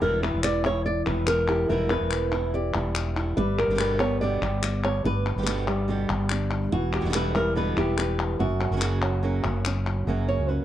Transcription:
0.01 fretless electric bass E1, nylon-string guitar B2 D3 E3 G3 B3 E4 A#4
0.22 nylon-string guitar G3 B3 E4 B4
0.34 fretless electric bass E1
0.44 nylon-string guitar D5, clap
0.65 nylon-string guitar G3 B3 E4 C#5
0.86 nylon-string guitar D5, muted nylon-string guitar stroke
1.06 fretless electric bass E1, nylon-string guitar G3 B3 E4 B4
1.27 nylon-string guitar A#4, clap
1.48 nylon-string guitar G3 B3 E4 G4, clap
1.69 fretless electric bass E1, nylon-string guitar B2 D3 E3 G3 B3 E4 A#4
1.90 nylon-string guitar G3 B3 E4 B4
2.01 fretless electric bass E1
2.11 clap
2.32 nylon-string guitar G3 B3 E4
2.54 nylon-string guitar G4 D5, muted nylon-string guitar stroke
2.75 fretless electric bass E1, nylon-string guitar G3 B3 E4
2.95 clap
3.16 nylon-string guitar G3 B3 E4, clap
3.37 fretless electric bass G1, nylon-string guitar G3 B4, muted nylon-string guitar stroke
3.59 nylon-string guitar A#4
3.68 fretless electric bass G1, nylon-string guitar D3 G3 B3 G4
3.75 nylon-string guitar D3 G3 B3 G4 B4, clap
3.79 nylon-string guitar B2 D3 G3 B3 G4
3.99 nylon-string guitar G3 B3 G4 C#5, clap
4.21 nylon-string guitar B2 D3 G3 B3 G4 D5
4.42 fretless electric bass G1, nylon-string guitar G3 B3 G4
4.62 muted nylon-string guitar stroke, clap
4.84 nylon-string guitar C#5
5.04 fretless electric bass G1, nylon-string guitar G2 B4, muted nylon-string guitar stroke
5.36 fretless electric bass G1, nylon-string guitar D3 G3 B3 G4
5.42 nylon-string guitar D3 G3 B3 G4
5.47 nylon-string guitar B2 D3 G3 B3 G4, clap
5.67 nylon-string guitar G3 B3 G4
5.88 nylon-string guitar B2 D3 G3 B3 G4
6.09 fretless electric bass G1, nylon-string guitar G3 B3 G4
6.30 nylon-string guitar D4, muted nylon-string guitar stroke, clap
6.72 fretless electric bass E1, nylon-string guitar E3 F#4, muted nylon-string guitar stroke
6.94 nylon-string guitar G4
7.01 fretless electric bass E1, nylon-string guitar D3 G3 B3 E4
7.05 nylon-string guitar D3 G3 B3 E4
7.10 nylon-string guitar D3 G3 B3 E4
7.14 nylon-string guitar B2 D3 G3 B3 E4 B4, clap
7.34 nylon-string guitar G3 B3 E4 A#4
7.56 nylon-string guitar B2 D3 G3 B3 E4 B4
7.77 fretless electric bass E1, nylon-string guitar G3 B3 E4 G4
7.98 nylon-string guitar B4, muted nylon-string guitar stroke, clap
8.39 fretless electric bass F#1, nylon-string guitar F#2 F#4, muted nylon-string guitar stroke
8.61 nylon-string guitar C#4
8.71 fretless electric bass F#1, nylon-string guitar F#3 A#3 C#4 F#4
8.77 nylon-string guitar F#3 A#3 C#4 F#4
8.81 nylon-string guitar C#3 F#3 A#3 C#4 F#4, clap
9.02 nylon-string guitar F#3 A#3 C#4 F#4
9.23 nylon-string guitar C#3 F#3 A#3 C#4 F#4
9.44 fretless electric bass F#1, nylon-string guitar A#3 C#4 F#4
9.65 nylon-string guitar C#4, muted nylon-string guitar stroke, clap
9.86 clap
10.07 fretless electric bass F#1, nylon-string guitar F#2 C#3 F#3 A#3 C#4 F#4
10.28 nylon-string guitar C#5
10.39 fretless electric bass C#2
10.49 nylon-string guitar A#3 C#4 F#4 B4

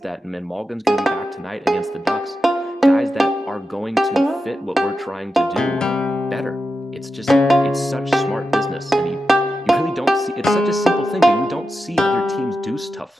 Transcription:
Already playing: shamisen F4
0.87 shamisen G#4
0.98 shamisen G#4
1.06 shamisen G4
1.67 shamisen G#4
2.07 shamisen G4
2.44 shamisen F4
2.83 shamisen C#4
3.20 shamisen G4
3.97 shamisen G4
4.16 shamisen F4
4.77 shamisen G4
5.36 shamisen F4
5.56 koto C3, shamisen G#3
5.81 koto G3
5.97 shamisen C4
7.27 koto C#3, shamisen C#4
7.50 shamisen F4
8.13 shamisen G4
8.53 shamisen G4
8.92 shamisen G#4
9.30 shamisen G4
9.69 shamisen F4
10.07 shamisen G4
10.44 koto G#3, shamisen G#4
10.86 shamisen G4
11.22 shamisen F4
11.98 koto G3, shamisen G4

